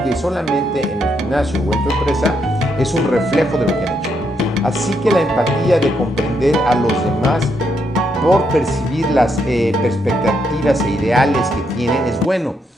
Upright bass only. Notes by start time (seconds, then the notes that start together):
0.14 D#2
1.01 D2
1.37 D2
1.54 C#2
2.43 G#1
2.96 B1
3.87 E2
4.22 B1
4.39 A1
5.29 A2
5.81 B1
6.72 E2
7.25 A1
8.14 E2
8.68 C2
9.56 G2
10.09 B1
10.99 F#2
11.52 E2